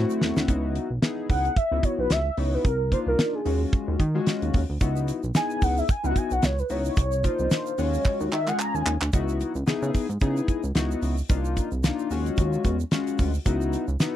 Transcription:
Already playing: A3 C4 E4 F#4 C5
0.10 shaker
0.21 E2, snare
0.36 D2, snare, shaker
0.48 C#2 B3 D#4 E4 F#4, kick, closed hi-hat
0.75 closed hi-hat
0.90 B1
1.02 B3 D#4 E4 G#4, snare, closed hi-hat
1.29 C#2 F#5, kick, open hi-hat
1.45 closed hi-hat
1.56 E5, kick, closed hi-hat
1.72 C#2 B3 D#4 E4 F#4
1.83 C#5, kick, closed hi-hat
1.99 B1 B4
2.10 C#2 E5, snare, closed hi-hat
2.37 C#2 B3 D#4 E4 F#4 C#5, open hi-hat
2.54 B4
2.65 C2 A#4, kick, closed hi-hat
2.91 A#3 D4 D#4 F4 C5, kick, closed hi-hat
3.07 C2 A#4
3.19 snare, closed hi-hat
3.35 G#4
3.45 D#2 G#3 C#4 F4 F#4, open hi-hat
3.73 kick, closed hi-hat
3.88 D#2
4.00 D#3, kick, closed hi-hat
4.14 G#3 C#4 F4 F#4
4.26 snare, closed hi-hat
4.42 D#2, closed hi-hat
4.54 D#2, kick, open hi-hat
4.70 D2
4.80 C#2 B3 D#4 E4 F#4, kick, closed hi-hat, shaker
4.96 shaker
5.08 closed hi-hat, shaker
5.23 B1, shaker
5.35 B3 D#4 E4 G#4 G#5, snare, closed hi-hat, shaker
5.50 shaker
5.62 C#2 F#5, kick, open hi-hat, shaker
5.77 E5, shaker
5.88 G#5, kick, closed hi-hat, shaker
6.03 C#2 B3 D#4 E4 F4 F#5, shaker
6.11 F#4
6.16 G#5, kick, closed hi-hat, shaker
6.31 B1 F#5, shaker
6.43 C#2 C#5, snare, closed hi-hat, shaker
6.59 B4, shaker
6.70 C#2 B3 D#4 E4 F#4 C#5, open hi-hat, shaker
6.85 C#5, shaker
6.97 C2, kick, closed hi-hat, shaker
7.12 shaker
7.24 A#3 D4 D#4 F4 C5, kick, closed hi-hat, shaker
7.39 C2, shaker
7.51 snare, closed hi-hat, shaker
7.66 shaker
7.78 D#2 G#3 C#4 F4 F#4 C#5, open hi-hat, shaker
7.94 shaker
8.04 kick, clap, shaker
8.20 D#2, shaker
8.32 D#3 E5, clap, shaker
8.47 G#3 C#4 F4 G#4 F#5, clap, shaker
8.59 A#5, clap, shaker
8.74 D#2 G#5, shaker
8.86 D#2, clap, shaker
9.01 D2, clap, shaker
9.13 C#2 B3 D#4 E4 F#4, kick, closed hi-hat, shaker
9.29 shaker
9.41 closed hi-hat, shaker
9.55 C#2, shaker
9.66 C#3 B3 D#4 E4 G#4, snare, closed hi-hat, shaker
9.82 C#3, shaker
9.94 kick, open hi-hat, shaker
10.09 G#2, closed hi-hat, shaker
10.21 C#3 B3 D#4 E4 G#4, kick, closed hi-hat, shaker
10.37 shaker
10.48 kick, closed hi-hat, shaker
10.64 C#2, shaker
10.75 C#2 B3 D#4 E4 F#4, snare, closed hi-hat, shaker
10.91 shaker
11.02 C#2, open hi-hat, shaker
11.18 shaker
11.29 C2 A#3 D4 D#4 F4, kick, closed hi-hat, shaker
11.45 shaker
11.57 kick, closed hi-hat, shaker
11.72 C2, shaker
11.83 A#3 D4 D#4 F4, snare, closed hi-hat, shaker
11.99 shaker
12.10 D#2 G#3 C#4 F4 F#4, open hi-hat, shaker
12.26 closed hi-hat, shaker
12.37 D#2, kick, closed hi-hat, shaker
12.53 shaker
12.65 E2, kick, closed hi-hat, shaker
12.80 shaker
12.91 G#3 C#4 F4 F#4, snare, closed hi-hat, shaker
13.07 closed hi-hat, shaker
13.19 D2, kick, open hi-hat, shaker
13.34 shaker
13.45 C#2 B3 D#4 E4 F#4, kick, closed hi-hat, shaker
13.61 shaker
13.73 closed hi-hat, shaker
13.88 C#2, shaker
14.00 B3 D#4 E4 F#4, snare, closed hi-hat, shaker

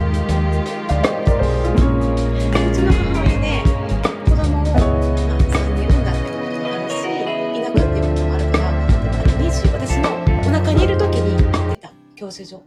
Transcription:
Already playing: D#2 D#3 G#3 D#4 F4 G4 A4 C5
0.14 closed hi-hat, shaker
0.29 D#2, closed hi-hat, shaker
0.52 shaker
0.66 closed hi-hat, shaker
0.89 D2 D5 F5, closed hi-hat, shaker
1.03 C5 D#5, finger snap, cross-stick, closed hi-hat, shaker
1.25 A#4 D5, kick, closed hi-hat, shaker
1.39 B1 G#4 C5, open hi-hat
1.64 F4 G#4, closed hi-hat, shaker
1.74 A#3 C4 C#4 F4, kick, closed hi-hat, shaker
1.79 A#1 C#3 G#4 C#5
1.83 C#4
2.01 closed hi-hat, shaker
2.17 closed hi-hat
2.40 closed hi-hat, shaker
2.53 F4 G#4, finger snap, cross-stick, closed hi-hat, shaker
2.77 C#4 F4, closed hi-hat, shaker
2.90 F1 F4 G#4, kick, cross-stick, closed hi-hat, shaker
3.14 G4 A#4, closed hi-hat, shaker
3.26 G#1 G#4 C5, kick, closed hi-hat, shaker
3.52 A#4 C#5, closed hi-hat, shaker
3.65 kick, closed hi-hat, shaker
3.89 G#1, closed hi-hat, shaker
4.04 finger snap, cross-stick, closed hi-hat, shaker
4.25 A#1, kick, closed hi-hat, shaker
4.42 D2, closed hi-hat
4.65 closed hi-hat, shaker
4.74 B3 E4 D#5, kick, shaker
4.78 C#2 C#3 E3 B3 G#4 C#5, closed hi-hat
5.02 closed hi-hat, shaker
5.17 closed hi-hat
5.39 kick, closed hi-hat, shaker
5.53 finger snap, cross-stick, closed hi-hat, shaker
5.77 shaker
5.90 B1, kick, cross-stick, closed hi-hat, shaker
6.13 closed hi-hat, shaker
6.65 B4 D#5
6.90 A#4 C#5
7.04 F#4 A#4
7.26 E4 G#4
7.74 D2 A3 D4 E5, kick, closed hi-hat
7.78 D3 F3 C4 F4 C5 E5
8.02 cross-stick, closed hi-hat
8.16 closed hi-hat
8.39 closed hi-hat
8.54 cross-stick, closed hi-hat
8.89 A1, kick, cross-stick, closed hi-hat
9.13 closed hi-hat
9.25 C2, kick, closed hi-hat
9.53 closed hi-hat
9.65 kick, closed hi-hat
9.88 C2 F4 A4, closed hi-hat
10.03 A4 C5, cross-stick, closed hi-hat
10.27 D2 F4 A4, kick
10.41 F#2, closed hi-hat
10.64 closed hi-hat
10.74 F2 G3 D#4 F4 G4, kick, closed hi-hat
10.78 G#3 D#4 G4 C5
11.03 cross-stick
11.16 closed hi-hat
11.38 kick, closed hi-hat
11.54 cross-stick, closed hi-hat

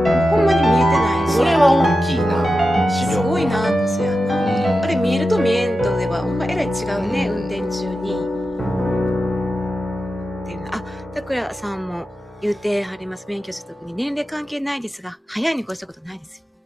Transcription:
0.05 E2 E5
0.36 E3 C#4 G4
0.51 G5
0.63 E3 C#4 G4 A5
0.81 B5
0.94 E3 C#4 G4 C#6
1.27 E3 C#4 G4
1.54 E3 C#4 G4 A5
1.80 F2
1.84 G#5
2.17 D3 B3 G#4
2.44 D3 B3 G#4 F#5
2.59 F5
2.74 F#2 F#5
3.07 C#3 C#4 A#4
3.36 C#3 C#4 A#4
3.64 G2 D5
3.99 D3 B3 B4
4.29 D3 B3 B4 G5
4.47 F#5
4.64 F#2 E5
5.03 F#3 C#4 A#4
5.38 F#3 C#4 A#4 C#5
5.79 B1 B4
6.22 F#3 D4 B4
6.64 F#3 D4 B4
7.11 F#3 D4 B4
7.58 F#3 D4 B4
8.09 F#3 D4 B4
8.59 B1
8.66 F#2
8.72 F#3
8.79 B3
8.85 D4
8.91 F#4

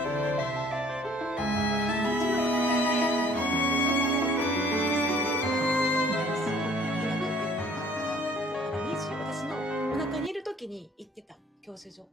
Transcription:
Already playing: C2 C3 C4 E4 C5
0.04 D3 A4 D5
0.23 C5
0.38 C3 C5 E5
0.56 A5
0.71 D5 E5
0.89 C5
1.05 A4 C5
1.21 E4
1.37 C#2 G#3 E5 G#5
1.55 G#2
1.71 G#3
1.88 A3 E4 A5
2.05 B3 G#4 B5
2.21 E4
2.38 D#5 E5
2.53 G#5
2.70 E5
2.86 G#4
3.02 E4
3.18 G#3
3.35 E2 C#4 C#5 C#6
3.53 E3
3.71 G#3
3.88 E4
4.04 G#4
4.22 E4
4.37 F#2 D4 B4 D6
4.56 F#3
4.71 A3 A4
4.90 D4
5.05 F#4 B4
5.26 A4
5.41 G#2 C4 C5 C6
5.61 D#3
5.78 G#3
5.95 D#4
6.11 E3 G#3 E5
6.20 F#5
6.27 G#4 E5
6.35 F#5
6.41 E5
6.46 A2 C#5 F#5
6.57 E5
6.64 A3 F#5
6.71 E5
6.80 C#4 F#5
6.87 E5
6.94 F#5
7.02 A3 E5
7.11 F#5
7.18 F#4 E5
7.40 C#5
7.58 G#2 D#3 D#5
7.77 D#3
7.96 C#4
8.16 D#4
8.36 G#4
8.54 C#5
8.73 G#2 D#5
8.93 D#3
9.10 C4 E5
9.31 D#4
9.50 C4 G#4 F#5
9.71 C5
9.91 C#2 E3 C#4 E5

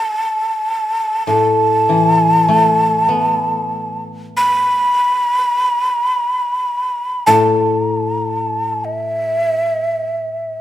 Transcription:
Already playing: A5
1.27 A2 A5
1.89 E3
2.48 A3
3.09 B3
4.37 B5
7.26 A2 A5
7.82 A#5
7.97 A5
8.13 A#5
8.28 A5
8.85 E5

